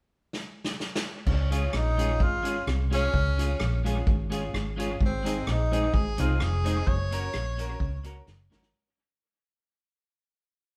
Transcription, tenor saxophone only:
0, 0, Header, 1, 2, 480
1, 0, Start_track
1, 0, Key_signature, -5, "major"
1, 0, Tempo, 466563
1, 1303, Time_signature, 4, 2, 24, 8
1, 11077, End_track
2, 0, Start_track
2, 0, Title_t, "Tenor saxophone"
2, 0, Program_c, 0, 66
2, 1317, Note_on_c, 0, 61, 78
2, 1815, Note_on_c, 0, 63, 90
2, 1830, Note_off_c, 0, 61, 0
2, 2291, Note_on_c, 0, 65, 98
2, 2306, Note_off_c, 0, 63, 0
2, 2757, Note_off_c, 0, 65, 0
2, 3024, Note_on_c, 0, 61, 112
2, 3931, Note_off_c, 0, 61, 0
2, 5200, Note_on_c, 0, 60, 83
2, 5668, Note_on_c, 0, 63, 88
2, 5683, Note_off_c, 0, 60, 0
2, 6110, Note_on_c, 0, 68, 93
2, 6126, Note_off_c, 0, 63, 0
2, 6379, Note_on_c, 0, 65, 84
2, 6394, Note_off_c, 0, 68, 0
2, 6608, Note_on_c, 0, 68, 97
2, 6623, Note_off_c, 0, 65, 0
2, 7072, Note_on_c, 0, 73, 106
2, 7088, Note_off_c, 0, 68, 0
2, 8507, Note_off_c, 0, 73, 0
2, 11077, End_track
0, 0, End_of_file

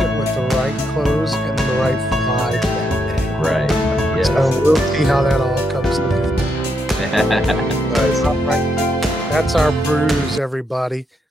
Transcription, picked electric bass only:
0, 0, Header, 1, 2, 480
1, 0, Start_track
1, 0, Tempo, 532387
1, 1911, Time_signature, 4, 2, 24, 8
1, 9357, End_track
2, 0, Start_track
2, 0, Title_t, "Picked electric bass"
2, 0, Program_c, 0, 34
2, 0, Note_on_c, 0, 33, 94
2, 328, Note_off_c, 0, 33, 0
2, 349, Note_on_c, 0, 33, 73
2, 685, Note_off_c, 0, 33, 0
2, 706, Note_on_c, 0, 37, 74
2, 932, Note_off_c, 0, 37, 0
2, 949, Note_on_c, 0, 33, 95
2, 1396, Note_off_c, 0, 33, 0
2, 1428, Note_on_c, 0, 31, 74
2, 1653, Note_off_c, 0, 31, 0
2, 1664, Note_on_c, 0, 31, 78
2, 1890, Note_off_c, 0, 31, 0
2, 1908, Note_on_c, 0, 33, 90
2, 2244, Note_off_c, 0, 33, 0
2, 2266, Note_on_c, 0, 33, 79
2, 2603, Note_off_c, 0, 33, 0
2, 2627, Note_on_c, 0, 31, 76
2, 2852, Note_off_c, 0, 31, 0
2, 2865, Note_on_c, 0, 33, 76
2, 3314, Note_off_c, 0, 33, 0
2, 3343, Note_on_c, 0, 37, 68
2, 3570, Note_off_c, 0, 37, 0
2, 3580, Note_on_c, 0, 29, 83
2, 3809, Note_off_c, 0, 29, 0
2, 3829, Note_on_c, 0, 31, 88
2, 4165, Note_off_c, 0, 31, 0
2, 4182, Note_on_c, 0, 31, 79
2, 4521, Note_off_c, 0, 31, 0
2, 4546, Note_on_c, 0, 35, 74
2, 4772, Note_off_c, 0, 35, 0
2, 4787, Note_on_c, 0, 31, 85
2, 5236, Note_off_c, 0, 31, 0
2, 5264, Note_on_c, 0, 29, 69
2, 5491, Note_off_c, 0, 29, 0
2, 5506, Note_on_c, 0, 35, 83
2, 5732, Note_off_c, 0, 35, 0
2, 5747, Note_on_c, 0, 36, 85
2, 6320, Note_off_c, 0, 36, 0
2, 6467, Note_on_c, 0, 34, 78
2, 6916, Note_off_c, 0, 34, 0
2, 6946, Note_on_c, 0, 36, 70
2, 7173, Note_off_c, 0, 36, 0
2, 7185, Note_on_c, 0, 36, 63
2, 7412, Note_off_c, 0, 36, 0
2, 7431, Note_on_c, 0, 29, 93
2, 7655, Note_off_c, 0, 29, 0
2, 7664, Note_on_c, 0, 29, 87
2, 8239, Note_off_c, 0, 29, 0
2, 8388, Note_on_c, 0, 33, 71
2, 8614, Note_off_c, 0, 33, 0
2, 8632, Note_on_c, 0, 29, 90
2, 9080, Note_off_c, 0, 29, 0
2, 9110, Note_on_c, 0, 29, 72
2, 9343, Note_off_c, 0, 29, 0
2, 9357, End_track
0, 0, End_of_file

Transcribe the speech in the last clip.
it with the right clothes and the right vibe that day. right. Yes. So we'll see how that all comes together. nice. All right. That's our brews, everybody.